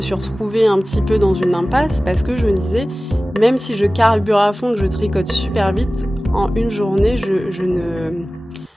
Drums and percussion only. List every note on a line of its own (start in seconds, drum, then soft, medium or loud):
0.93 kick medium
1.43 cross-stick loud
1.90 kick medium
2.14 kick medium
2.38 kick loud
3.11 kick medium
3.36 cross-stick loud
4.80 kick medium
5.30 cross-stick loud
5.77 kick medium
6.25 kick loud
6.98 kick medium
7.23 cross-stick loud